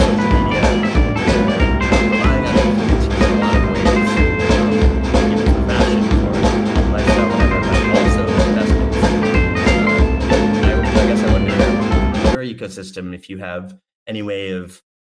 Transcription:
Already playing: G2 A4
0.00 G2 D3 E3 F3 B3 F4 G4
0.19 G2 E3 F3 B3 F4 G4 B4, muted upright bass stroke, snare
0.30 G1 G2 D3 F3 B3 F4 G4, kick, snare
0.51 G2 D3 F3 B3 F4 G4 D5, snare
0.63 G2 D3 E3 F3 B3 F4 G4, kick, snare, hi-hat pedal
0.83 G2 E3 F3 B3 F4 G4 E5, muted upright bass stroke, snare
0.89 snare
0.94 A1 G2 D3 F3 B3 F4 G4 D5, kick, snare
1.15 G2 D3 F3 B3 F4 G4 A4, muted upright bass stroke, snare
1.22 snare
1.27 B1 G2 D3 E3 F3 B3 F4 G4 B4, kick, snare, hi-hat pedal
1.47 G2 E3 F3 B3 F4 G4 D5, muted upright bass stroke, snare
1.59 C2 C3 G3 A#3 E4 G4 A#4, kick, snare
1.80 C3 G3 A#3 E4 G4 C5, snare
1.92 C3 G3 A3 A#3 E4 G4 C5, kick, snare, hi-hat pedal
2.12 C3 A3 A#3 E4 G4 C5, muted upright bass stroke, snare
2.18 snare
2.24 G1 G2 D3 F3 B3 G4 B4, kick, snare
2.45 G2 D3 F3 B3 F4 G4, snare
2.51 snare
2.55 G2 D3 E3 F3 B3 F4 G4, kick, snare, hi-hat pedal
2.77 G2 E3 F3 B3 F4 G4, muted upright bass stroke, snare
2.83 snare
2.88 C2 C3 G3 A#3 E4 G4, kick, snare
3.09 C3 G3 A#3 E4 G4, snare
3.15 snare
3.21 C3 G3 A3 E4 G4 D#5, kick, snare, hi-hat pedal
3.31 C5
3.41 C3 A3 A#3 E4 G4 A#4, muted upright bass stroke, snare
3.48 snare
3.53 G1 C3 G3 A#3 E4 G4 D#5, kick, snare
3.64 C5
3.73 C3 G3 A#3 E4 G4 A#4, snare
3.85 C3 G3 A3 A#3 E4 G4 D#5, kick, snare, hi-hat pedal
3.96 C5
4.05 C3 A3 A#3 E4 G4 C5, muted upright bass stroke, snare
4.16 F2 C3 F3 C4 D#4 A4 C5, kick, snare
4.37 F2 C3 C4 D#4 A4, snare
4.43 snare
4.48 F2 D3 F3 C4 D#4 A4, kick, snare, hi-hat pedal
4.69 F2 D3 C4 D#4 A4, muted upright bass stroke, snare
4.76 snare
4.81 C2 F2 C3 F3 C4 D#4 A4, kick, snare
5.01 F2 C3 C4 D#4 A4, snare
5.14 F2 D3 F3 C4 D#4 A4, kick, snare, hi-hat pedal
5.34 F2 D3 C4 D#4 A4, muted upright bass stroke, snare
5.46 C2 C3 G3 A#3 E4 G4, kick, snare
5.66 C3 G3 A#3 E4 G4, snare
5.73 C3, snare
5.78 C3 G3 A3 A#3 E4 G4, kick, snare, hi-hat pedal
5.98 C3 A3 A#3 E4 G4, muted upright bass stroke, snare
6.10 G1 C3 G3 A#3 E4 G4, kick, snare
6.30 C3 G3 A#3 E4 G4, snare
6.42 C3 G3 A3 A#3 E4 G4, kick, snare, hi-hat pedal
6.63 C3 A3 A#3 E4 G4, muted upright bass stroke, snare
6.75 C2 C3 G3 A#3 E4 G4, kick, snare
6.96 C3 G3 A#3 E4 G4, snare
7.03 snare
7.07 C3 G3 A3 A#3 E4 G4 D#5, kick, snare, hi-hat pedal
7.18 C5
7.28 C3 A3 A#3 E4 G4 A#4, muted upright bass stroke, snare
7.35 snare
7.39 G1 C3 G3 A#3 G4 D#5, kick, snare
7.51 C5
7.61 C3 G3 A#3 E4 G4 A#4, snare
7.71 C3 G3 A3 A#3 E4 G4 D#5, kick, snare, hi-hat pedal
7.84 C5
7.92 C3 A3 A#3 E4 G4 C5, muted upright bass stroke, snare
8.04 F2 C3 F3 C4 D#4 A4 D#5, kick, snare
8.25 F2 C3 C4 D#4 A4, snare
8.32 snare
8.37 F2 D3 F3 C4 D#4 A4, kick, snare, hi-hat pedal
8.57 F2 D3 C4 D#4 A4, muted upright bass stroke, snare
8.69 C2 F2 C3 F3 C4 D#4 A4, kick, snare
8.90 F2 C3 C4 D#4 A4, snare
9.01 F2 D3 F3 C4 D#4 A4, kick, snare, hi-hat pedal
9.21 F2 D3 C4 D#4 G4 A4, muted upright bass stroke, snare
9.33 F2 C3 F3 C4 D#4 A4 C5, kick, snare
9.54 F2 C3 C4 D#4 A4 D#5, snare
9.61 snare
9.66 F2 D3 F3 C4 D#4 A4 F5, kick, snare, hi-hat pedal
9.86 F2 D3 C4 D#4 A4 C6, muted upright bass stroke, snare
9.93 snare
9.98 C2 F2 C3 F3 C4 D#4 A4 A5, kick, snare
10.19 F2 C3 C4 D#4 A4, snare
10.30 F2 D3 F3 C4 D#4 A4 A5, kick, snare, hi-hat pedal
10.51 F2 D3 D#4 A4, muted upright bass stroke, snare
10.55 C4
10.63 C2 C3 G3 A#3 E4 G4 G5, kick, snare
10.83 C3 G3 A#3 E4 G4 A5, snare
10.89 snare
10.95 C3 G3 A3 A#3 E4 G4 G5, kick, snare, hi-hat pedal
11.15 C3 A3 E4 G4 E5, muted upright bass stroke, snare
11.20 A#3
11.27 G2 C3 G3 A#3 E4 D5, kick, snare
11.31 G4
11.48 C3 G3 A#3 E4 G4 E5, snare
11.59 C3 G3 A3 A#3 E4 G4 D5, kick, snare, hi-hat pedal
11.80 C3 A3 A#3 E4 G4 C5, muted upright bass stroke, snare
11.91 C2 C3 G3 A#3 E4 G4 A4, kick, snare
12.12 C3 G3 E4 G4, muted upright bass stroke, snare
12.16 A#3, snare
12.24 C2 C3 G3 A3 A#3 E4 G4, kick, snare, hi-hat pedal

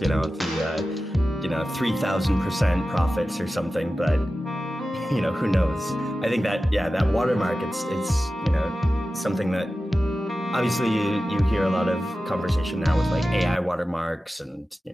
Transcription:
Already playing: D#3 G#3 A#3 D#4 G4 A#4
0.04 C2 G#3 D#4 G4 A#4, closed hi-hat
0.23 closed hi-hat
0.41 clap, closed hi-hat
0.60 closed hi-hat
0.77 G#3 D#4 G4 A#4, closed hi-hat
0.97 closed hi-hat
1.13 C#3 F3 G3 A#3 C4 D#4 G#5, kick
1.52 A#3
1.88 C4
2.24 A#3, kick
2.61 kick
2.96 C#3 G#3 A#3 C4 D#4, kick
4.05 C#3 F3 G3 A#3 C4 D#4 A#4, kick
4.44 A#3
4.80 C4
5.16 G#3
5.54 kick
5.89 C#3 G#3 A#3 C4 D#4
6.63 kick
6.99 F3 G3 A#3 C4 D#4 G4, kick
7.36 A#3
7.72 C4
8.09 A#3, kick
8.46 kick
8.81 F3 G#3 A#3 D#4 G4, kick
9.91 F3 G3 A#3 D#4 G4, kick
10.29 A#3
11.39 A#3, kick
11.74 F3 G#3 A#3 D#4 G4
12.14 G#3
12.49 kick
12.84 A#1 C#3 G#3 C4 D#4 C5 G#5, kick, closed hi-hat, crash
13.04 closed hi-hat
13.22 F4, closed hi-hat
13.41 closed hi-hat

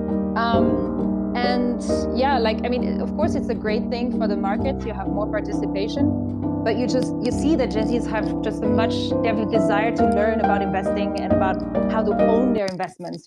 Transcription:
Already playing: D#2 G3 A#3 D#4 G4 A#4 D#5 F5
0.08 G3 A#3 D#4
0.53 A#1 D#4 G4 C5
0.98 G3 A#3 D#4
1.42 G3 A#3 D#4 D5
1.88 D#2 G4 A#4 D#5
2.32 G3 A#3 D#4
2.78 G3 A#3 D#4
3.22 A#1
3.67 G3 A#3 D#4
4.13 G3 A#3 D#4
4.59 C2
5.05 E3 C4 D4
5.51 E3 C4 D4
5.96 G1
6.42 E3 C4 D4
6.87 E3 C4 D4
7.32 C2
7.75 E3 C4 D4
8.20 E3 C4 D4
8.64 G1 B4
9.10 E3 C4 D4 C5
9.54 E3 C4 D4 E5
9.98 D#2 A#4 F5
10.43 G3 A#3 D#4 G5
10.86 G3 A#3 D#4 D#5
11.30 A#1 D#5
11.75 G3 A#3 D#4 D5
12.11 F5
12.19 G3 A#3 D#4 G4 A#4 D#5

